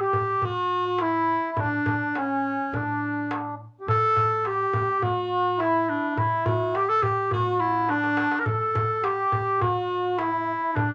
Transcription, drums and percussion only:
0.13 darbuka dum
0.42 darbuka dum
0.98 darbuka tek
1.57 darbuka dum
1.71 darbuka ka
1.86 darbuka dum
2.15 darbuka tek
2.74 darbuka dum
3.31 darbuka tek
3.88 darbuka dum
4.16 darbuka dum
4.45 darbuka tek
4.74 darbuka dum
5.02 darbuka dum
5.60 darbuka tek
6.18 darbuka dum
6.46 darbuka dum
6.75 darbuka tek
7.03 darbuka dum
7.17 darbuka ka
7.31 darbuka dum
7.60 darbuka ka
7.89 darbuka tek
8.04 darbuka ka
8.17 darbuka tek
8.31 darbuka ka
8.46 darbuka dum
8.60 darbuka ka
8.75 darbuka dum
9.04 darbuka tek
9.32 darbuka dum
9.61 darbuka dum
10.19 darbuka tek
10.76 darbuka dum
10.91 darbuka ka

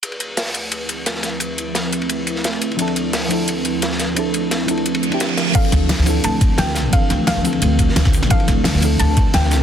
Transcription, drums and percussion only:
0.03 closed hi-hat, ride
0.12 ride
0.20 closed hi-hat, ride
0.37 snare, closed hi-hat, open hi-hat
0.46 snare
0.54 closed hi-hat, ride
0.72 closed hi-hat, ride
0.89 closed hi-hat, ride
1.06 snare, closed hi-hat, ride
1.15 snare
1.23 snare, closed hi-hat, ride
1.40 closed hi-hat, ride
1.58 closed hi-hat, ride
1.75 snare, closed hi-hat, ride
1.93 closed hi-hat, ride
2.02 ride
2.09 closed hi-hat, ride
2.27 closed hi-hat, ride
2.36 snare
2.44 snare, closed hi-hat, ride
2.53 ride
2.62 closed hi-hat, ride
2.71 ride
2.79 closed hi-hat, ride
2.88 ride
2.96 closed hi-hat, ride
3.13 snare, closed hi-hat, open hi-hat
3.23 snare
3.31 closed hi-hat, ride
3.48 closed hi-hat, ride
3.65 closed hi-hat, ride
3.82 snare, closed hi-hat, ride
3.92 snare
3.99 snare, closed hi-hat, ride
4.16 closed hi-hat, ride
4.34 closed hi-hat, ride
4.51 snare, closed hi-hat, ride
4.68 closed hi-hat, ride
4.77 ride
4.86 closed hi-hat, ride
4.95 ride
5.03 closed hi-hat, ride
5.12 ride
5.20 snare, closed hi-hat, ride
5.29 ride
5.37 snare, closed hi-hat, ride
5.47 snare
5.55 kick, closed hi-hat, crash, ride
5.65 ride
5.72 kick, snare, closed hi-hat, ride
5.89 snare, closed hi-hat, open hi-hat
5.98 snare
6.06 open hi-hat, ride
6.24 closed hi-hat, ride
6.41 kick, closed hi-hat, ride
6.58 snare, closed hi-hat, ride
6.67 snare
6.75 snare, open hi-hat, ride
6.93 kick, closed hi-hat, ride
7.10 snare, closed hi-hat, ride
7.27 snare, closed hi-hat, ride
7.45 open hi-hat, ride
7.53 ride
7.62 closed hi-hat, ride
7.79 kick, closed hi-hat, ride
7.89 snare
7.96 snare, closed hi-hat, ride
8.05 kick, snare, ride
8.13 open hi-hat, ride
8.23 snare, ride
8.30 kick, closed hi-hat, ride
8.40 ride
8.48 kick, snare, closed hi-hat, ride
8.64 snare, closed hi-hat, open hi-hat
8.74 snare
8.82 open hi-hat, ride
8.99 closed hi-hat, ride
9.17 kick, closed hi-hat, ride
9.34 snare, closed hi-hat, ride
9.44 snare
9.51 snare, open hi-hat, ride

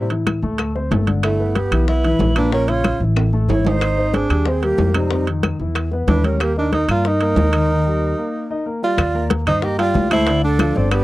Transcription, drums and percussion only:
0.10 high bongo, high conga, high timbale
0.27 high bongo, high conga, high timbale, low timbale, claves
0.43 high conga
0.58 high bongo, high conga, high timbale, claves
0.76 high bongo, high conga
0.91 high bongo, low bongo, high conga, high timbale, low timbale
1.07 high bongo, high conga, high timbale
1.23 high bongo, high timbale, claves
1.40 high bongo, high conga
1.55 high bongo, high conga, high timbale, low timbale
1.72 high timbale, claves
1.88 high bongo, high conga
2.04 high bongo, high conga, high timbale
2.19 high bongo, low bongo, high conga, low timbale
2.36 high bongo, high timbale, claves
2.52 high bongo, high conga
2.68 high bongo, high conga, high timbale
2.84 high bongo, high conga, high timbale, low timbale, claves
3.01 high conga
3.16 high bongo, high conga, high timbale, claves
3.33 high bongo, high conga
3.49 high bongo, low bongo, high conga, low timbale
3.65 high bongo, high conga, low timbale
3.81 high bongo, high conga, high timbale, claves
3.97 high bongo, high conga
4.14 high bongo, high conga, high timbale, low timbale
4.30 high timbale, claves
4.46 high bongo, high conga
4.62 high bongo, high conga, high timbale
4.78 high bongo, low bongo, high conga, low timbale
4.94 high bongo, high conga, high timbale, claves
5.11 high bongo, high conga
5.27 high bongo, high conga, high timbale
5.43 high bongo, high conga, high timbale, low timbale, claves
5.60 high conga
5.75 high bongo, high conga, high timbale, claves
5.91 high bongo, high conga
6.08 high bongo, low bongo, high conga, high timbale, low timbale
6.24 high bongo, high conga, high timbale
6.40 high bongo, high conga, high timbale, claves
6.56 high bongo, high conga
6.72 high bongo, high conga, high timbale, low timbale
6.89 high timbale, claves
7.05 high bongo, high conga
7.21 high bongo, high conga, high timbale
7.36 high bongo, low bongo, high conga, low timbale
7.53 high bongo, high timbale, claves
8.98 high bongo, high conga, high timbale, claves
9.15 high conga
9.30 high bongo, high conga, high timbale
9.47 high bongo, low conga, high timbale, claves
9.62 high bongo, high conga
9.79 high bongo, high conga, high timbale
9.94 high bongo, low bongo, high conga, low timbale
10.11 high bongo, high conga, high timbale, claves
10.27 high bongo, high conga, high timbale
10.43 high conga
10.59 high bongo, high conga, high timbale, claves
10.75 high bongo, high conga
10.91 high bongo, high conga, high timbale, claves

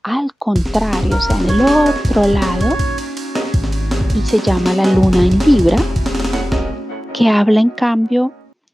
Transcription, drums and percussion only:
0.56 kick, ride
0.66 snare
0.74 ride
0.93 snare, ride
1.03 kick
1.12 kick, ride
1.30 ride
1.40 snare
1.49 kick, ride
1.59 snare
1.67 snare, open hi-hat
1.86 ride
1.96 snare
2.05 kick, ride
2.15 snare
2.23 ride
2.33 kick
2.42 snare, ride
2.61 kick, ride
2.71 ride
2.79 kick, ride
2.98 ride
3.17 ride
3.35 snare, ride
3.45 snare
3.54 kick, ride
3.64 snare
3.72 ride
3.91 snare, ride
4.01 kick
4.10 kick, ride
4.29 ride
4.38 snare
4.47 kick, ride
4.57 snare
4.66 snare, open hi-hat
4.84 snare, ride
4.94 kick
5.03 kick, ride
5.13 snare, ride
5.22 kick
5.31 kick, ride
5.40 snare, ride
5.59 kick, ride
5.69 ride
5.77 snare, ride
5.96 kick, ride
6.06 snare, ride
6.15 snare, ride
6.20 snare, ride
6.25 snare, ride
6.33 snare, ride
6.52 kick, snare

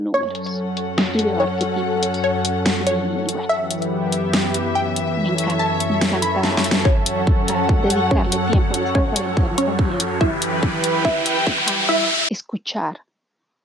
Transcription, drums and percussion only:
0.35 closed hi-hat
0.46 closed hi-hat
0.77 closed hi-hat
0.98 snare
1.19 closed hi-hat
1.61 closed hi-hat
2.03 closed hi-hat
2.14 closed hi-hat
2.45 closed hi-hat
2.66 snare
2.87 closed hi-hat
3.29 closed hi-hat
3.71 closed hi-hat
3.82 closed hi-hat
4.12 closed hi-hat
4.33 snare
4.54 closed hi-hat
4.96 closed hi-hat
5.38 closed hi-hat
5.50 closed hi-hat
5.80 closed hi-hat
6.01 snare
6.22 closed hi-hat
6.43 snare
6.57 snare
6.64 closed hi-hat
6.71 snare
6.85 kick
7.06 closed hi-hat
7.27 kick
7.48 closed hi-hat
7.69 kick
7.90 closed hi-hat
8.11 kick
8.32 closed hi-hat
8.53 kick
8.74 closed hi-hat
8.95 kick
9.16 closed hi-hat
9.37 kick
9.58 closed hi-hat
9.79 kick
10.00 closed hi-hat
10.21 kick
10.42 closed hi-hat
10.63 kick
10.84 closed hi-hat
11.05 kick
11.26 closed hi-hat
11.47 kick
11.68 closed hi-hat

